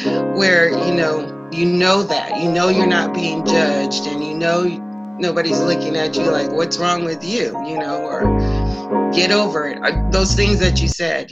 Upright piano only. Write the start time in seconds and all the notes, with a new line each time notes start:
0.04 C#3 G#3 D#4 F4
0.09 B4
0.15 C5
0.69 C#3 G#3 D#4 F4
0.74 C5
0.81 C#5
2.08 F5 A#5
2.31 D#5 G#5
2.45 C5 F5
2.67 A#4 D#5
2.74 G#2 G#3 C#4 F#4
2.79 A#4
3.44 G#2 G#3 C#4 F#4
3.49 A#4
5.49 C#3 G#3 D#4 F4
5.54 B4
5.60 C5
6.14 C#3 G#3 D#4 F4
6.19 C5
6.26 C#5
7.54 F5 A#5
7.76 D#5 G#5
7.91 C5 F5
8.12 A#4 D#5
8.20 G#2 G#3 C#4 F#4
8.25 A#4
8.90 G#2 G#3 C#4 F#4
8.95 A#4